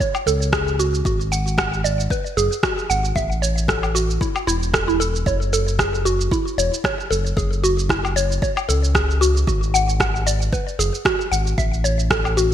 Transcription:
0.00 0.08 C#5 medium
0.00 kick loud
0.00 shaker soft
0.15 low woodblock medium
0.15 shaker soft
0.26 1.02 C#2 medium
0.26 0.40 A4 medium
0.26 shaker medium
0.42 shaker soft
0.53 0.78 G#4 medium
0.53 kick loud
0.53 cross-stick loud
0.53 shaker soft
0.68 shaker soft
0.79 1.04 F#4 medium
0.79 shaker medium
0.94 shaker soft
1.05 2.08 G#1 loud
1.05 1.19 F#4 medium
1.05 kick loud
1.05 shaker soft
1.21 shaker soft
1.32 1.57 F#5 medium
1.32 shaker medium
1.47 shaker soft
1.58 1.66 F#5 medium
1.58 kick loud
1.58 cross-stick loud
1.58 shaker soft
1.74 shaker soft
1.84 1.98 D5 medium
1.84 shaker medium
2.00 shaker soft
2.10 2.36 B4 medium
2.10 kick loud
2.10 shaker soft
2.26 shaker soft
2.37 2.49 F#1 loud
2.37 2.62 G#4 medium
2.37 shaker medium
2.52 shaker soft
2.63 2.77 F#4 medium
2.63 kick loud
2.63 cross-stick loud
2.63 shaker soft
2.79 shaker soft
2.90 3.12 G#1 medium
2.90 3.15 F#5 medium
2.90 shaker medium
3.05 shaker soft
3.15 4.18 A1 loud
3.15 3.24 E5 medium
3.15 kick loud
3.15 shaker soft
3.32 shaker soft
3.42 3.56 C#5 medium
3.42 shaker medium
3.58 shaker soft
3.68 3.94 A4 medium
3.68 kick loud
3.68 cross-stick medium
3.68 shaker soft
3.83 low woodblock medium
3.83 shaker soft
3.95 4.20 F#4 medium
3.95 shaker medium
4.10 shaker soft
4.21 4.35 E4 medium
4.21 kick loud
4.21 shaker soft
4.36 low woodblock medium
4.36 shaker soft
4.47 5.23 E1 medium
4.47 4.56 E4 loud
4.47 shaker medium
4.63 shaker soft
4.74 4.82 A4 medium
4.74 kick loud
4.74 cross-stick medium
4.74 shaker soft
4.88 4.99 E4 medium
4.88 shaker soft
5.00 5.13 A4 medium
5.00 shaker medium
5.16 shaker soft
5.26 6.29 F#1 loud
5.26 5.35 C#5 medium
5.26 kick medium
5.26 shaker soft
5.42 shaker soft
5.53 5.67 A4 medium
5.53 shaker medium
5.68 shaker soft
5.79 6.04 G#4 medium
5.79 kick medium
5.79 cross-stick medium
5.79 shaker soft
5.95 shaker soft
6.05 6.31 F#4 medium
6.05 shaker medium
6.21 shaker soft
6.31 6.45 E4 medium
6.31 kick loud
6.31 shaker soft
6.47 shaker soft
6.58 6.70 E1 loud
6.58 6.83 C#5 medium
6.58 shaker medium
6.74 shaker soft
6.84 6.93 C#5 medium
6.84 kick loud
6.84 cross-stick medium
6.84 shaker soft
7.00 shaker soft
7.11 7.33 F#1 medium
7.11 7.24 A4 medium
7.11 shaker medium
7.26 shaker soft
7.37 8.39 F#1 loud
7.37 7.62 G#4 medium
7.37 kick loud
7.37 shaker soft
7.53 shaker soft
7.64 7.89 F#4 medium
7.64 shaker medium
7.79 shaker soft
7.89 8.03 E4 medium
7.89 kick medium
7.89 cross-stick medium
7.89 shaker soft
8.05 low woodblock medium
8.05 shaker soft
8.16 8.41 C#5 medium
8.16 shaker medium
8.32 shaker soft
8.42 8.51 C#5 medium
8.42 kick loud
8.42 shaker soft
8.57 low woodblock medium
8.57 shaker soft
8.69 9.45 C#2 medium
8.69 8.82 A4 medium
8.69 shaker medium
8.84 shaker soft
8.95 9.20 G#4 medium
8.95 kick loud
8.95 cross-stick medium
8.95 shaker soft
9.11 shaker soft
9.21 9.46 F#4 medium
9.21 shaker medium
9.37 shaker soft
9.47 10.50 G#1 loud
9.47 9.61 F#4 medium
9.47 kick medium
9.47 shaker soft
9.63 shaker soft
9.74 9.99 F#5 medium
9.74 shaker medium
9.89 shaker soft
10.00 10.08 F#5 medium
10.00 kick medium
10.00 cross-stick medium
10.00 shaker soft
10.16 shaker soft
10.27 10.40 D5 medium
10.27 shaker medium
10.42 shaker soft
10.53 10.78 B4 medium
10.53 kick medium
10.53 shaker soft
10.68 shaker soft
10.79 10.91 F#1 loud
10.79 11.04 G#4 medium
10.79 shaker medium
10.95 shaker soft
11.05 11.19 F#4 medium
11.05 kick loud
11.05 cross-stick loud
11.05 shaker soft
11.21 shaker soft
11.32 11.54 G#1 medium
11.32 11.57 F#5 medium
11.32 shaker medium
11.47 shaker soft
11.58 12.54 A1 loud
11.58 11.66 E5 medium
11.58 kick medium
11.58 shaker soft
11.74 shaker soft
11.84 11.98 C#5 medium
11.84 shaker medium
11.99 shaker soft
12.10 12.36 A4 medium
12.10 kick loud
12.10 cross-stick loud
12.10 shaker soft
12.25 low woodblock medium
12.25 shaker soft
12.37 12.54 F#4 medium
12.37 shaker medium

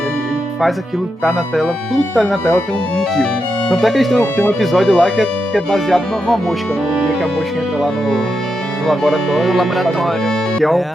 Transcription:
0.00 0.80 B2 medium
0.00 0.84 D5 medium
0.00 0.83 B5 medium
0.07 0.63 D4 medium
0.64 0.83 C#4 medium
0.83 1.02 B3 medium
1.02 1.10 A3 medium
1.21 1.73 B2 medium
1.21 2.34 F#4 medium
1.21 1.56 B5 medium
1.59 1.97 G5 medium
1.77 1.95 A2 medium
1.96 2.03 G2 medium
1.96 2.32 F#5 medium
2.14 2.32 F#2 medium
2.33 2.69 E2 medium
2.33 2.53 G4 medium
2.33 2.69 B5 medium
2.52 2.71 A4 medium
2.69 3.06 F#2 medium
2.69 2.88 B4 medium
2.69 3.07 A5 medium
2.88 3.08 C#5 medium
3.06 3.42 G2 medium
3.06 3.26 E5 medium
3.06 3.41 G5 medium
3.25 3.43 D5 medium
3.42 3.97 A#2 medium
3.42 4.52 C#5 medium
3.42 3.80 F#5 loud
3.78 4.17 D5 medium
3.98 4.18 B2 medium
4.16 4.34 C#3 medium
4.16 4.52 E5 medium
4.35 4.42 A#2 medium
4.53 5.08 B2 medium
4.53 5.64 B4 medium
4.53 5.63 D5 loud
5.09 5.28 A2 medium
5.28 5.48 G2 medium
5.47 5.65 F#2 medium
5.65 6.04 D2 medium
5.65 6.04 D4 medium
5.65 6.00 A4 medium
5.65 6.18 D5 medium
6.03 6.42 E2 medium
6.03 6.41 B3 medium
6.03 6.39 G4 medium
6.21 6.39 C#5 medium
6.40 6.77 F#2 medium
6.40 6.78 A3 medium
6.40 6.79 F#4 medium
6.40 6.58 B4 medium
6.59 6.79 A4 medium
6.77 7.16 E2 medium
6.77 7.16 D4 loud
6.77 7.15 G4 medium
6.77 7.87 B4 medium
7.13 7.53 F#2 medium
7.13 7.50 C#4 medium
7.13 7.52 A4 medium
7.51 7.87 G2 medium
7.51 7.87 B3 medium
7.51 7.88 B4 medium
7.87 8.26 A2 medium
7.87 8.25 A3 loud
7.87 8.96 A4 medium
7.87 7.96 C#5 medium
7.94 8.03 B4 medium
8.01 8.45 C#5 medium
8.24 8.61 B2 medium
8.24 8.62 F#3 medium
8.43 8.63 D5 medium
8.61 9.00 C#3 medium
8.61 8.99 G3 medium
8.61 8.82 E5 medium
8.80 8.98 C#5 medium
8.98 9.35 D3 medium
8.98 10.09 F#3 loud
8.98 10.07 A4 medium
8.98 9.53 D5 medium
9.36 9.74 B2 medium
9.54 9.61 C#5 medium
9.72 10.11 C#3 medium
9.72 9.90 B4 medium
9.90 9.98 A4 medium
10.09 10.58 A2 medium
10.09 10.58 A3 medium
10.09 10.47 A4 medium
10.09 10.58 C#5 loud
10.46 10.58 F#4 medium

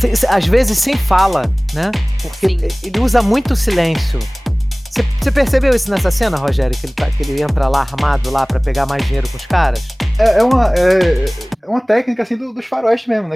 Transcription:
0.07 closed hi-hat soft
0.18 open hi-hat loud
0.32 closed hi-hat medium
0.43 kick loud
0.43 closed hi-hat medium
0.57 closed hi-hat soft
0.68 open hi-hat loud
0.82 closed hi-hat medium
0.93 kick loud
0.93 clap loud
0.93 closed hi-hat medium
1.07 closed hi-hat soft
1.19 open hi-hat medium
1.33 closed hi-hat soft
1.44 kick loud
1.44 closed hi-hat soft
1.58 closed hi-hat soft
1.69 open hi-hat loud
1.83 closed hi-hat soft
1.94 kick loud
1.94 clap loud
1.94 closed hi-hat soft
2.08 closed hi-hat soft
2.19 open hi-hat loud
2.33 closed hi-hat medium
2.45 kick loud
2.45 closed hi-hat medium
2.59 closed hi-hat soft
2.70 open hi-hat loud
2.84 closed hi-hat soft
2.95 kick loud
2.95 clap loud
2.95 closed hi-hat medium
3.09 closed hi-hat soft
3.20 open hi-hat loud
3.34 closed hi-hat soft
3.45 kick loud
3.45 closed hi-hat soft
3.59 closed hi-hat soft
3.71 clap medium
3.71 open hi-hat loud
3.85 closed hi-hat soft
3.96 kick loud
3.96 clap loud
3.96 closed hi-hat soft
4.10 closed hi-hat soft
4.21 open hi-hat loud
4.35 closed hi-hat medium
4.46 kick loud
4.46 closed hi-hat medium
4.60 closed hi-hat soft
4.71 open hi-hat loud
4.85 closed hi-hat soft
4.97 kick loud
4.97 clap loud
4.97 closed hi-hat medium
5.11 closed hi-hat soft
5.22 kick medium
5.22 open hi-hat medium
5.36 closed hi-hat soft
5.47 kick loud
5.47 closed hi-hat soft
5.61 closed hi-hat soft
5.72 open hi-hat loud
5.86 closed hi-hat soft
5.97 kick loud
5.97 clap loud
5.97 closed hi-hat soft
6.11 closed hi-hat soft
6.23 open hi-hat medium
6.37 closed hi-hat medium
6.48 kick loud
6.48 closed hi-hat medium
6.62 closed hi-hat soft
6.73 open hi-hat loud
6.87 closed hi-hat soft
6.98 kick loud
6.98 clap loud
6.98 closed hi-hat medium
7.12 closed hi-hat soft
7.23 open hi-hat medium
7.38 closed hi-hat medium
7.49 kick loud
7.49 closed hi-hat soft
7.63 closed hi-hat soft
7.74 open hi-hat loud
7.88 closed hi-hat medium
7.99 kick loud
7.99 clap loud
7.99 closed hi-hat soft
8.13 closed hi-hat soft
8.24 open hi-hat medium
8.38 closed hi-hat soft
8.50 kick loud
8.50 closed hi-hat medium
8.64 closed hi-hat soft
8.75 open hi-hat loud
8.89 closed hi-hat soft
9.00 kick loud
9.00 clap loud
9.00 closed hi-hat medium
9.14 closed hi-hat soft
9.25 open hi-hat medium
9.39 closed hi-hat soft
9.50 kick loud
9.50 closed hi-hat medium
9.64 closed hi-hat soft
9.76 open hi-hat loud
9.90 closed hi-hat medium
10.01 kick loud
10.01 clap loud
10.01 closed hi-hat medium
10.15 closed hi-hat soft
10.26 open hi-hat medium
10.40 closed hi-hat medium
10.51 kick loud
10.51 closed hi-hat medium
10.65 closed hi-hat soft
10.76 open hi-hat loud
10.90 closed hi-hat medium
11.02 kick loud
11.02 clap loud
11.02 closed hi-hat medium
11.16 closed hi-hat soft
11.27 open hi-hat medium
11.41 closed hi-hat medium

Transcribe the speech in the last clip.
Às vezes sem fala, né? Porque Sim. ele usa muito silêncio. Você percebeu isso nessa cena, Rogério? Que ele, tá, que ele entra lá armado lá pra pegar mais dinheiro com os caras? É, é uma, é, é uma técnica assim do- dos faroeste mesmo, né?